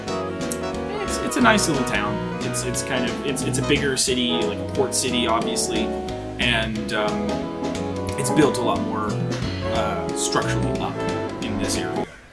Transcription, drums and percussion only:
0.08 ride
0.41 snare, hi-hat pedal, ride
0.74 ride
1.07 snare, hi-hat pedal, ride
1.41 ride
1.74 snare, hi-hat pedal, ride
1.94 kick, ride
2.41 snare, hi-hat pedal, ride
2.74 ride
3.07 snare, hi-hat pedal, ride
3.28 ride
3.42 ride
3.75 snare, hi-hat pedal, ride
4.08 ride
4.41 hi-hat pedal, ride
4.75 ride
5.08 hi-hat pedal, ride
5.29 ride
5.41 ride
5.75 hi-hat pedal, ride
6.08 ride
6.42 hi-hat pedal, ride
6.62 ride
6.75 ride
7.08 hi-hat pedal, ride
7.29 snare, ride
7.62 snare
7.75 hi-hat pedal, ride
7.96 ride
8.09 ride
8.42 hi-hat pedal, ride
8.76 ride
9.09 hi-hat pedal
9.20 high tom
9.30 snare
9.42 kick, snare, crash
9.62 kick
9.75 hi-hat pedal, ride
10.09 ride
10.42 hi-hat pedal, ride
10.62 ride
10.75 ride
11.08 hi-hat pedal, ride
11.29 ride
11.42 ride
11.62 snare
11.75 hi-hat pedal, ride
11.96 ride

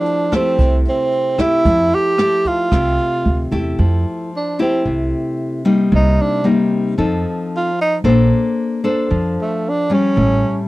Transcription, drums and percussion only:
0.05 closed hi-hat
0.32 kick, cross-stick, closed hi-hat
0.59 kick, closed hi-hat
0.85 closed hi-hat
1.12 closed hi-hat
1.39 kick, cross-stick, closed hi-hat
1.65 kick, closed hi-hat
1.92 closed hi-hat
2.18 cross-stick, closed hi-hat
2.45 kick, closed hi-hat
2.72 kick, cross-stick, closed hi-hat
2.98 closed hi-hat
3.25 closed hi-hat
3.52 kick, closed hi-hat

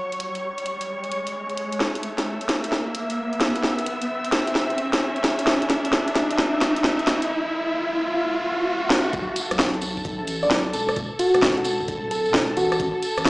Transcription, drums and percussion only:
0.12 closed hi-hat
0.20 closed hi-hat
0.35 closed hi-hat
0.58 closed hi-hat
0.66 closed hi-hat
0.81 closed hi-hat
1.04 closed hi-hat
1.12 closed hi-hat
1.27 closed hi-hat
1.50 closed hi-hat
1.57 closed hi-hat
1.72 closed hi-hat
1.80 snare
1.95 closed hi-hat
2.03 closed hi-hat
2.18 snare, closed hi-hat
2.41 closed hi-hat
2.49 snare, closed hi-hat
2.64 closed hi-hat
2.72 snare
2.95 closed hi-hat
3.10 closed hi-hat
3.33 closed hi-hat
3.41 snare, closed hi-hat
3.56 closed hi-hat
3.63 snare
3.79 closed hi-hat
3.86 closed hi-hat
4.02 closed hi-hat
4.24 closed hi-hat
4.32 snare, closed hi-hat
4.47 closed hi-hat
4.55 snare
4.70 closed hi-hat
4.78 closed hi-hat
4.93 snare, closed hi-hat
5.16 closed hi-hat
5.24 snare, closed hi-hat
5.39 closed hi-hat
5.47 snare
5.62 closed hi-hat
5.70 snare, closed hi-hat
5.85 closed hi-hat
5.93 snare
6.08 closed hi-hat
6.16 snare, closed hi-hat
6.31 closed hi-hat
6.38 snare
6.61 snare, closed hi-hat
6.76 closed hi-hat
6.84 snare
6.99 closed hi-hat
7.07 snare, closed hi-hat
7.22 closed hi-hat
8.90 snare
9.13 kick, closed hi-hat, tambourine
9.36 closed hi-hat, tambourine
9.51 cross-stick, closed hi-hat, tambourine
9.59 kick, snare, closed hi-hat
9.74 closed hi-hat
9.81 closed hi-hat, tambourine
9.97 kick, tambourine
10.05 kick, closed hi-hat, tambourine
10.27 closed hi-hat, tambourine
10.43 tambourine
10.51 kick, snare, closed hi-hat
10.73 closed hi-hat, tambourine
10.89 cross-stick, closed hi-hat, tambourine
10.96 kick, closed hi-hat, tambourine
11.19 closed hi-hat, tambourine
11.34 cross-stick, closed hi-hat, tambourine
11.42 kick, snare, closed hi-hat
11.57 closed hi-hat
11.64 closed hi-hat, tambourine
11.80 kick, tambourine
11.88 kick, closed hi-hat, tambourine
12.11 closed hi-hat, tambourine
12.25 tambourine
12.34 kick, snare, closed hi-hat, tambourine
12.57 closed hi-hat, tambourine
12.72 cross-stick, closed hi-hat, tambourine
12.80 kick, closed hi-hat, tambourine
13.03 closed hi-hat, tambourine
13.18 cross-stick, closed hi-hat, tambourine
13.25 kick, snare, closed hi-hat

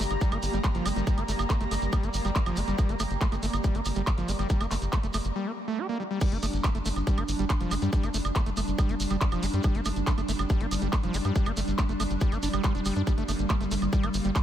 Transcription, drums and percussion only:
0.01 shekere
0.10 closed hi-hat, high woodblock, shekere
0.21 kick, closed hi-hat, shekere
0.32 closed hi-hat, high woodblock, shekere
0.43 open hi-hat, shekere
0.53 closed hi-hat, shekere
0.64 kick, clap, closed hi-hat, high woodblock, shekere
0.75 closed hi-hat, shekere
0.86 open hi-hat, high woodblock, shekere
0.96 closed hi-hat, shekere
1.07 kick, closed hi-hat, shekere
1.18 closed hi-hat, high woodblock, shekere
1.28 open hi-hat, shekere
1.39 closed hi-hat, high woodblock, shekere
1.50 kick, clap, closed hi-hat, shekere
1.61 closed hi-hat, shekere
1.71 open hi-hat, high woodblock, shekere
1.82 closed hi-hat, shekere
1.92 kick, closed hi-hat, high woodblock, shekere
2.03 closed hi-hat, shekere
2.14 open hi-hat, shekere
2.25 closed hi-hat, high woodblock, shekere
2.36 kick, clap, closed hi-hat, shekere
2.46 closed hi-hat, high woodblock, shekere
2.56 open hi-hat, shekere
2.67 closed hi-hat, shekere
2.78 kick, closed hi-hat, high woodblock, shekere
2.89 closed hi-hat, shekere
3.00 open hi-hat, high woodblock, shekere
3.10 closed hi-hat, shekere
3.21 kick, clap, closed hi-hat, shekere
3.32 closed hi-hat, high woodblock, shekere
3.43 open hi-hat, shekere
3.53 closed hi-hat, high woodblock, shekere
3.64 kick, closed hi-hat, shekere
3.75 closed hi-hat, shekere
3.85 open hi-hat, high woodblock, shekere
3.95 closed hi-hat, shekere
4.07 kick, clap, closed hi-hat, high woodblock, shekere
4.18 closed hi-hat, shekere
4.28 open hi-hat, shekere
4.39 closed hi-hat, high woodblock, shekere
4.50 kick, closed hi-hat, shekere
4.61 closed hi-hat, high woodblock, shekere
4.71 clap, open hi-hat, shekere
4.82 closed hi-hat, shekere
4.93 kick, clap, closed hi-hat, high woodblock, shekere
5.03 closed hi-hat, shekere
5.13 open hi-hat, high woodblock, shekere
5.24 closed hi-hat, shekere
6.21 kick, closed hi-hat, crash, shekere
6.32 closed hi-hat, shekere
6.43 open hi-hat, high woodblock, shekere
6.53 closed hi-hat, shekere
6.64 kick, clap, closed hi-hat, high woodblock, shekere
6.75 closed hi-hat, shekere
6.86 open hi-hat, shekere
6.96 closed hi-hat, high woodblock, shekere
7.07 kick, closed hi-hat, shekere
7.17 closed hi-hat, high woodblock, shekere
7.28 open hi-hat, shekere
7.39 closed hi-hat, shekere
7.50 kick, clap, closed hi-hat, high woodblock, shekere
7.60 closed hi-hat, shekere
7.71 open hi-hat, high woodblock, shekere
7.82 closed hi-hat, shekere
7.93 kick, closed hi-hat, shekere
8.03 closed hi-hat, high woodblock, shekere
8.14 open hi-hat, shekere
8.25 closed hi-hat, high woodblock, shekere
8.36 kick, clap, closed hi-hat, shekere
8.46 closed hi-hat, shekere
8.57 open hi-hat, high woodblock, shekere
8.68 closed hi-hat, shekere
8.78 kick, closed hi-hat, high woodblock, shekere
8.89 closed hi-hat, shekere
9.00 open hi-hat, shekere
9.10 closed hi-hat, high woodblock, shekere
9.21 kick, clap, closed hi-hat, shekere
9.32 closed hi-hat, high woodblock, shekere
9.43 open hi-hat, shekere
9.53 closed hi-hat, shekere
9.63 kick, closed hi-hat, high woodblock, shekere
9.75 closed hi-hat, shekere
9.85 open hi-hat, high woodblock, shekere
9.96 closed hi-hat, shekere
10.07 kick, clap, closed hi-hat, shekere
10.18 closed hi-hat, high woodblock, shekere
10.28 open hi-hat, shekere
10.39 closed hi-hat, high woodblock, shekere
10.50 kick, closed hi-hat, shekere
10.60 closed hi-hat, shekere
10.71 open hi-hat, high woodblock, shekere
10.81 closed hi-hat, shekere
10.93 kick, clap, closed hi-hat, high woodblock, shekere
11.03 closed hi-hat, shekere
11.14 open hi-hat, shekere
11.24 closed hi-hat, high woodblock, shekere
11.35 kick, closed hi-hat, shekere
11.46 closed hi-hat, high woodblock, shekere
11.57 open hi-hat, shekere
11.68 closed hi-hat, shekere
11.78 kick, clap, closed hi-hat, high woodblock, shekere
11.89 closed hi-hat, shekere
12.00 open hi-hat, high woodblock, shekere
12.10 closed hi-hat, shekere
12.21 kick, closed hi-hat, shekere
12.32 closed hi-hat, high woodblock, shekere
12.43 open hi-hat, shekere
12.53 closed hi-hat, high woodblock, shekere
12.64 kick, clap, closed hi-hat, shekere
12.75 closed hi-hat, shekere
12.85 open hi-hat, high woodblock, shekere
12.96 closed hi-hat, shekere
13.07 kick, closed hi-hat, shekere
13.18 closed hi-hat, shekere
13.28 open hi-hat, high woodblock, shekere
13.39 closed hi-hat, shekere
13.49 kick, clap, closed hi-hat, high woodblock, shekere
13.61 closed hi-hat, shekere
13.71 open hi-hat, shekere
13.82 closed hi-hat, high woodblock, shekere
13.93 kick, closed hi-hat, shekere
14.03 closed hi-hat, high woodblock, shekere
14.14 open hi-hat, shekere
14.24 closed hi-hat, shekere
14.36 kick, clap, closed hi-hat, high woodblock, shekere

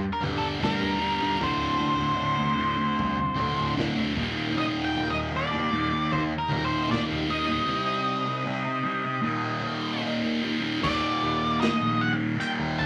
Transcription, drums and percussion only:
0.24 floor tom, mid tom
0.63 kick, snare, mid tom
0.82 floor tom
1.41 kick, floor tom
1.81 floor tom
2.39 floor tom
2.99 kick, floor tom
3.39 floor tom, mid tom
3.78 kick, snare, mid tom
3.98 floor tom
4.17 kick
4.57 floor tom
4.97 floor tom
5.55 floor tom
6.12 kick, floor tom
6.52 floor tom, mid tom
6.91 kick, snare, mid tom
7.11 floor tom
10.84 kick, crash
11.62 snare, closed hi-hat
12.41 closed hi-hat
12.80 kick

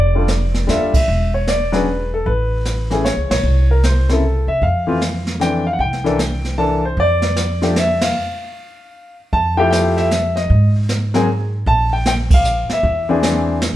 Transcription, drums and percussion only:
0.28 snare, hi-hat pedal
0.54 snare
0.69 snare, hi-hat pedal
0.94 kick, ride
1.08 brush sweep
1.47 snare, hi-hat pedal
1.73 snare
2.26 brush sweep, kick
2.65 snare, hi-hat pedal
2.91 snare
3.05 snare, hi-hat pedal
3.31 snare, ride
3.45 brush sweep
3.84 snare, hi-hat pedal
4.09 snare
4.62 brush sweep, kick
5.01 snare, hi-hat pedal
5.27 snare
5.41 snare, hi-hat pedal
5.79 brush sweep, kick
5.93 snare
6.06 snare
6.19 snare, hi-hat pedal
6.45 snare
6.97 brush sweep, kick
7.22 snare
7.36 snare, hi-hat pedal
7.62 snare
7.76 snare, hi-hat pedal
8.01 snare, ride
9.33 brush sweep, kick
9.72 snare, hi-hat pedal
9.98 snare
10.11 snare, hi-hat pedal
10.37 snare
10.50 brush sweep, kick
10.89 snare, hi-hat pedal
11.14 snare
11.66 brush sweep, kick
12.06 snare, hi-hat pedal
12.30 kick, crash
12.45 hi-hat pedal
12.70 snare
12.83 brush sweep, kick
13.23 snare, hi-hat pedal
13.62 snare, hi-hat pedal

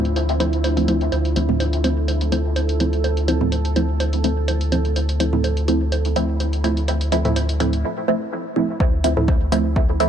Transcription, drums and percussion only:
0.05 closed hi-hat
0.16 closed hi-hat, low bongo
0.29 closed hi-hat
0.40 closed hi-hat, low bongo
0.53 closed hi-hat
0.64 closed hi-hat, low bongo
0.77 closed hi-hat
0.88 closed hi-hat, low bongo
1.01 closed hi-hat
1.12 closed hi-hat, low bongo
1.25 closed hi-hat
1.36 closed hi-hat, low bongo
1.49 mid tom
1.60 closed hi-hat, low bongo
1.73 closed hi-hat
1.84 closed hi-hat, low bongo
2.08 closed hi-hat, low bongo
2.21 closed hi-hat
2.32 closed hi-hat, low bongo
2.56 closed hi-hat, low bongo
2.69 closed hi-hat
2.80 closed hi-hat, low bongo
2.93 closed hi-hat
3.04 closed hi-hat, low bongo
3.17 closed hi-hat
3.28 closed hi-hat, low bongo
3.41 mid tom
3.52 closed hi-hat, low bongo
3.65 closed hi-hat
3.76 closed hi-hat, low bongo
4.00 closed hi-hat, low bongo
4.13 closed hi-hat
4.24 closed hi-hat, low bongo
4.48 closed hi-hat, low bongo
4.61 closed hi-hat
4.72 closed hi-hat, low bongo
4.85 closed hi-hat
4.96 closed hi-hat, low bongo
5.09 closed hi-hat
5.20 closed hi-hat, low bongo
5.33 mid tom
5.44 closed hi-hat, low bongo
5.57 closed hi-hat
5.68 closed hi-hat, low bongo
5.92 closed hi-hat, low bongo
6.05 closed hi-hat
6.16 closed hi-hat, low bongo
6.40 closed hi-hat, low bongo
6.53 closed hi-hat
6.64 closed hi-hat, low bongo
6.77 closed hi-hat
6.88 closed hi-hat, low bongo
7.01 closed hi-hat
7.12 closed hi-hat, low bongo
7.25 closed hi-hat, mid tom
7.36 closed hi-hat, low bongo
7.49 closed hi-hat
7.60 closed hi-hat, mid tom, low bongo
7.73 closed hi-hat
8.80 kick, low bongo
9.04 closed hi-hat, low bongo
9.17 mid tom
9.28 kick, low bongo
9.52 closed hi-hat, low bongo
9.76 kick, low bongo
10.00 closed hi-hat, low bongo

